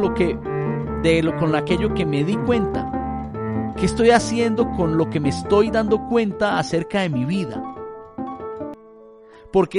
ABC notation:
X:1
M:7/4
L:1/8
Q:1/4=144
K:Gdor
V:1 name="Felt piano"
B,2 G B, A2 D A B, G2 B, G C | C2 A C A2 D A C A2 C A D | C2 A C A2 D A C A2 C A D |]
V:2 name="Cello" clef=bass
D,,2 D,2 D,,2 D, z D,,2 D,2 D,,2 | D,,2 A,,2 D,,2 A,, z D,,2 A,, F,, E,, D,, | z12 z2 |]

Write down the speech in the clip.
lo que de lo con aquello que me di cuenta? ¿Qué estoy haciendo con lo que me estoy dando cuenta acerca de mi vida? Porque